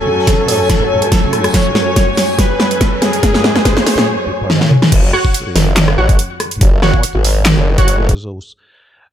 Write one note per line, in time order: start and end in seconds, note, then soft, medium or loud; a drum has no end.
0.00 4.88 F#2 medium
0.00 4.88 F#3 medium
0.00 4.88 A3 medium
0.00 4.88 C#4 medium
0.00 4.08 F#4 medium
0.00 1.46 A4 loud
0.00 4.08 C#5 medium
0.00 4.88 G#5 medium
0.00 riser medium
0.27 kick medium
0.27 snare medium
0.27 closed hi-hat medium
0.48 open hi-hat medium
0.70 kick medium
0.70 snare medium
0.70 closed hi-hat medium
1.02 closed hi-hat medium
1.12 kick medium
1.12 snare medium
1.12 closed hi-hat medium
1.33 cross-stick soft
1.33 closed hi-hat medium
1.44 cross-stick medium
1.44 closed hi-hat medium
1.54 2.31 C#5 loud
1.54 kick medium
1.54 snare medium
1.54 closed hi-hat medium
1.75 snare medium
1.96 kick loud
1.96 snare medium
1.96 closed hi-hat medium
2.17 snare medium
2.17 open hi-hat medium
2.39 2.94 B4 loud
2.39 kick loud
2.39 snare medium
2.39 closed hi-hat medium
2.60 snare medium
2.71 closed hi-hat medium
2.81 kick medium
2.81 snare medium
2.81 closed hi-hat medium
3.02 4.08 G#4 loud
3.02 snare medium
3.02 closed hi-hat medium
3.13 closed hi-hat medium
3.23 kick loud
3.23 snare medium
3.23 closed hi-hat medium
3.34 snare medium
3.44 snare medium
3.56 snare medium
3.65 kick medium
3.65 snare medium
3.65 closed hi-hat medium
3.77 snare medium
3.86 snare loud
3.86 open hi-hat medium
3.98 snare medium
4.50 snare medium
4.61 snare medium
4.71 mid tom medium
4.82 snare medium
4.92 5.12 F#1 loud
4.92 kick loud
4.92 closed hi-hat medium
4.92 crash loud
5.13 5.31 F#4 medium
5.13 5.31 C#5 medium
5.13 5.31 F#5 loud
5.13 cross-stick medium
5.25 kick medium
5.34 closed hi-hat medium
5.56 5.96 F#1 medium
5.56 snare medium
5.56 open hi-hat medium
5.77 snare loud
5.77 clap loud
5.77 closed hi-hat medium
5.88 cross-stick medium
5.98 6.17 A1 loud
5.98 6.16 F#4 medium
5.98 6.16 C#5 medium
5.98 6.16 F#5 medium
6.09 kick loud
6.09 closed hi-hat medium
6.19 closed hi-hat medium
6.40 cross-stick medium
6.40 closed hi-hat medium
6.51 closed hi-hat medium
6.61 6.92 F#1 loud
6.61 kick loud
6.61 closed hi-hat medium
6.82 7.00 F#4 medium
6.82 7.00 C#5 medium
6.82 7.00 F#5 medium
6.82 cross-stick soft
6.82 snare medium
6.94 kick medium
7.03 closed hi-hat medium
7.15 7.55 G#1 medium
7.25 open hi-hat medium
7.46 snare loud
7.46 clap medium
7.46 closed hi-hat medium
7.57 8.15 F#1 loud
7.78 7.95 F#4 medium
7.78 7.95 C#5 medium
7.78 7.95 F#5 medium
7.78 kick loud
7.78 closed hi-hat medium
7.88 closed hi-hat medium
8.09 kick medium
8.09 closed hi-hat medium